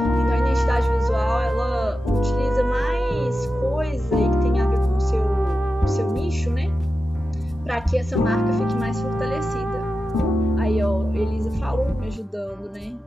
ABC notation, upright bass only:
X:1
M:4/4
L:1/8
Q:"Swing" 1/4=59
K:Cm
V:1 name="Upright bass" clef=bass
C,,4 G,,,2 =B,,,2 | C,,3 G,, E,,3 =E,, | =A,,,4 D,,2- (3D,, C,, ^F,,, |]